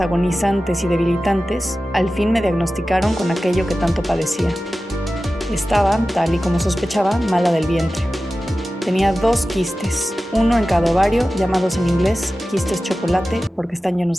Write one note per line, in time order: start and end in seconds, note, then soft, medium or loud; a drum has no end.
0.00 0.28 G1 medium
0.00 0.28 G3 medium
0.00 2.99 A#3 medium
0.00 0.32 D4 medium
0.00 0.32 F4 medium
0.00 0.31 A#4 loud
0.00 0.12 D5 loud
0.00 0.27 F5 medium
0.00 2.98 G5 medium
0.00 0.27 D6 medium
0.13 0.49 A4 medium
0.28 3.01 C2 medium
0.28 0.78 G3 medium
0.28 0.79 C4 medium
0.28 0.79 E4 medium
0.28 0.80 A#4 loud
0.28 3.00 E5 medium
0.28 3.00 C6 medium
0.47 0.83 A#4 medium
0.79 1.63 G3 medium
0.79 1.64 C4 medium
0.79 1.64 E4 medium
0.79 1.65 A#4 loud
0.79 1.32 C5 loud
1.32 1.68 D5 medium
1.64 2.14 G3 medium
1.64 2.15 C4 medium
1.64 2.15 E4 medium
1.64 2.16 A#4 loud
1.64 2.51 C5 medium
2.15 2.57 G3 medium
2.15 2.58 C4 medium
2.15 2.58 E4 medium
2.15 2.59 A#4 loud
2.51 2.87 D5 loud
2.59 2.66 G3 medium
2.59 2.66 C4 medium
2.59 2.66 E4 medium
2.59 2.67 A#4 medium
2.67 2.99 G3 medium
2.67 3.00 C4 medium
2.67 3.01 E4 medium
2.67 3.01 A4 medium
2.85 3.19 A4 loud
3.01 3.50 G3 loud
3.01 3.51 D4 medium
3.01 3.52 F4 medium
3.01 3.52 A#4 loud
3.01 kick loud
3.01 closed hi-hat medium
3.01 crash loud
3.11 snare medium
3.19 3.55 A#4 loud
3.19 closed hi-hat loud
3.19 closed hi-hat medium
3.36 snare loud
3.36 closed hi-hat medium
3.52 4.03 G1 loud
3.52 3.94 G3 loud
3.52 3.94 D4 medium
3.52 3.95 F4 medium
3.52 3.95 A#4 loud
3.52 3.70 C5 loud
3.52 kick medium
3.52 closed hi-hat loud
3.52 open hi-hat medium
3.70 4.03 D5 loud
3.70 closed hi-hat medium
3.79 snare soft
3.87 kick loud
3.87 closed hi-hat loud
3.87 closed hi-hat medium
3.96 4.02 G3 medium
3.96 4.02 D4 medium
3.96 4.03 F4 medium
3.96 4.03 A#4 loud
4.04 4.12 G1 medium
4.04 4.36 G3 medium
4.04 4.37 D4 medium
4.04 4.37 F4 medium
4.04 4.37 A4 medium
4.04 snare loud
4.04 closed hi-hat medium
4.14 snare soft
4.22 4.29 C5 loud
4.22 closed hi-hat medium
4.30 snare soft
4.37 4.87 G3 loud
4.37 4.88 D4 medium
4.37 4.88 F4 medium
4.37 4.92 A#4 loud
4.37 4.89 A#4 loud
4.37 kick loud
4.37 closed hi-hat medium
4.48 snare medium
4.56 closed hi-hat medium
4.56 closed hi-hat loud
4.64 snare soft
4.73 snare loud
4.73 closed hi-hat medium
4.88 5.09 G1 loud
4.88 5.30 G3 loud
4.88 5.31 D4 medium
4.88 5.31 F4 medium
4.88 5.32 A#4 loud
4.88 5.08 D5 loud
4.88 closed hi-hat loud
4.88 closed hi-hat medium
5.07 5.15 A#1 loud
5.07 5.24 E5 loud
5.07 closed hi-hat medium
5.15 snare soft
5.24 5.39 G1 medium
5.24 5.60 D5 loud
5.24 kick loud
5.24 snare medium
5.24 closed hi-hat medium
5.24 closed hi-hat loud
5.32 5.38 G3 medium
5.32 5.39 D4 medium
5.32 5.39 F4 medium
5.32 5.39 A#4 loud
5.40 5.74 G1 loud
5.40 5.72 G3 medium
5.40 5.73 D4 medium
5.40 5.74 A4 medium
5.40 snare loud
5.40 closed hi-hat medium
5.50 snare soft
5.58 5.93 A4 loud
5.58 closed hi-hat loud
5.58 closed hi-hat medium
5.66 snare soft
5.73 6.08 C2 medium
5.73 6.23 G3 medium
5.73 6.24 C4 medium
5.73 6.25 E4 medium
5.73 6.25 A#4 loud
5.73 kick loud
5.73 closed hi-hat medium
5.84 snare medium
5.92 6.26 A#4 loud
5.92 closed hi-hat medium
5.92 closed hi-hat loud
6.09 snare loud
6.09 closed hi-hat medium
6.24 6.76 C2 loud
6.24 6.66 G3 loud
6.24 6.67 C4 medium
6.24 6.68 E4 medium
6.24 6.68 A#4 loud
6.24 6.45 C5 loud
6.24 kick medium
6.24 closed hi-hat loud
6.24 open hi-hat medium
6.43 6.77 D5 loud
6.43 closed hi-hat medium
6.52 snare soft
6.60 kick loud
6.60 closed hi-hat loud
6.60 closed hi-hat medium
6.68 6.75 G3 medium
6.68 6.75 C4 medium
6.68 6.75 E4 medium
6.68 6.76 A#4 loud
6.76 6.85 C2 loud
6.76 7.08 G3 medium
6.76 7.09 C4 medium
6.76 7.10 E4 medium
6.76 7.10 A4 medium
6.76 snare loud
6.76 closed hi-hat medium
6.87 snare soft
6.94 7.02 C5 loud
6.94 closed hi-hat loud
6.94 closed hi-hat medium
7.03 snare soft
7.10 7.59 G3 loud
7.10 7.60 C4 medium
7.10 7.61 E4 medium
7.10 7.59 A#4 loud
7.10 7.62 A#4 loud
7.10 kick loud
7.10 closed hi-hat medium
7.20 snare medium
7.28 closed hi-hat medium
7.37 snare soft
7.45 snare loud
7.45 closed hi-hat medium
7.61 7.81 C2 loud
7.61 8.02 G3 loud
7.61 8.03 C4 medium
7.61 8.04 E4 medium
7.61 8.04 A#4 loud
7.61 7.78 D5 loud
7.61 kick medium
7.61 closed hi-hat medium
7.79 7.87 E2 loud
7.79 7.87 E5 loud
7.79 closed hi-hat medium
7.88 snare soft
7.96 8.32 C2 medium
7.96 8.32 D5 loud
7.96 kick loud
7.96 snare soft
7.96 closed hi-hat medium
8.04 8.44 G3 medium
8.04 8.45 C4 medium
8.04 8.46 E4 medium
8.04 8.47 C5 medium
8.14 snare loud
8.14 closed hi-hat medium
8.23 snare soft
8.31 8.38 G1 medium
8.31 8.66 A4 loud
8.31 closed hi-hat medium
8.40 snare soft
8.46 8.96 G3 loud
8.46 8.97 D4 medium
8.46 8.97 F4 medium
8.46 8.98 A#4 loud
8.46 kick loud
8.46 closed hi-hat medium
8.57 snare medium
8.65 8.81 A#4 loud
8.65 closed hi-hat medium
8.82 8.98 A#4 loud
8.82 snare loud
8.82 closed hi-hat medium
8.97 9.49 G1 loud
8.97 9.39 G3 loud
8.97 9.40 D4 medium
8.97 9.40 F4 medium
8.97 9.41 A#4 loud
8.97 kick medium
8.97 closed hi-hat medium
8.97 open hi-hat medium
9.16 9.48 D5 loud
9.16 closed hi-hat medium
9.26 snare soft
9.33 kick loud
9.33 closed hi-hat medium
9.41 9.48 G3 medium
9.41 9.48 D4 medium
9.41 9.48 F4 medium
9.41 9.48 A#4 loud
9.49 9.58 G1 loud
9.49 9.81 G3 medium
9.49 9.82 D4 medium
9.49 9.82 F4 medium
9.49 9.83 A4 medium
9.49 snare loud
9.49 closed hi-hat medium
9.59 snare soft
9.66 9.83 C5 loud
9.66 closed hi-hat medium
9.76 snare medium
9.83 10.32 G3 medium
9.83 10.33 D4 medium
9.83 10.34 F4 medium
9.83 10.37 A#4 loud
9.83 10.34 A#4 loud
9.83 kick loud
9.83 closed hi-hat medium
9.92 snare medium
10.00 closed hi-hat medium
10.10 snare medium
10.18 snare loud
10.18 closed hi-hat medium
10.34 10.54 G1 loud
10.34 10.76 G3 loud
10.34 10.76 D4 medium
10.34 10.77 F4 medium
10.34 10.77 A#4 loud
10.34 10.54 D5 loud
10.34 closed hi-hat medium
10.52 10.60 A#1 loud
10.52 10.71 E5 loud
10.52 closed hi-hat medium
10.61 snare soft
10.69 10.85 G1 medium
10.69 11.03 D5 loud
10.69 kick loud
10.69 snare soft
10.69 closed hi-hat medium
10.77 10.84 G3 medium
10.77 10.84 D4 medium
10.77 10.85 F4 medium
10.77 10.85 A#4 loud
10.86 11.22 G1 loud
10.86 11.17 G3 medium
10.86 11.19 F4 medium
10.86 11.19 A4 medium
10.86 snare loud
10.86 closed hi-hat medium
10.86 closed hi-hat loud
10.95 snare soft
11.03 11.39 A4 loud
11.03 closed hi-hat medium
11.12 snare soft
11.19 11.53 C2 medium
11.19 11.69 G3 loud
11.19 11.69 C4 medium
11.19 11.70 E4 medium
11.19 11.71 A#4 loud
11.19 kick loud
11.19 closed hi-hat medium
11.29 snare medium
11.37 11.73 A#4 loud
11.37 closed hi-hat medium
11.54 snare loud
11.54 closed hi-hat medium
11.70 12.22 C2 loud
11.70 12.12 G3 loud
11.70 12.12 C4 loud
11.70 12.13 E4 medium
11.70 12.14 A#4 loud
11.70 12.23 C5 loud
11.70 kick medium
11.70 closed hi-hat medium
11.70 open hi-hat medium
11.89 closed hi-hat medium
11.98 snare soft
12.06 kick loud
12.06 closed hi-hat medium
12.14 12.20 G3 medium
12.14 12.21 C4 medium
12.14 12.21 E4 medium
12.14 12.21 A#4 loud
12.22 12.31 C2 loud
12.22 12.54 G3 medium
12.22 12.55 C4 medium
12.22 12.55 E4 medium
12.22 12.55 A4 medium
12.22 snare loud
12.22 closed hi-hat medium
12.31 snare soft
12.40 12.58 D5 loud
12.40 snare loud
12.40 closed hi-hat medium
12.55 13.05 G3 medium
12.55 13.06 C4 medium
12.55 13.06 E4 medium
12.55 13.07 A#4 loud
12.55 12.84 C5 loud
12.55 kick loud
12.55 closed hi-hat medium
12.66 snare loud
12.66 closed hi-hat medium
12.74 closed hi-hat loud
12.83 13.10 A#4 medium
12.83 closed hi-hat medium
12.90 snare loud
12.90 closed hi-hat medium
13.06 13.27 C2 loud
13.06 13.47 G3 loud
13.06 13.47 C4 medium
13.06 13.47 E4 medium
13.06 13.47 A#4 loud
13.06 13.24 D5 loud
13.06 kick medium
13.06 closed hi-hat loud
13.06 closed hi-hat medium
13.25 13.33 E2 medium
13.25 13.43 C5 loud
13.25 closed hi-hat medium
13.34 snare soft
13.42 13.47 D5 loud
13.42 kick loud
13.42 snare medium
13.42 closed hi-hat loud
13.42 closed hi-hat medium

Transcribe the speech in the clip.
agonizantes y debilitantes, al fin me diagnosticaron con aquello que tanto padecía. Estaba, tal y como sospechaba, mala del vientre. Tenía dos quistes, uno en cada ovario, llamados en inglés quistes chocolate porque están llenos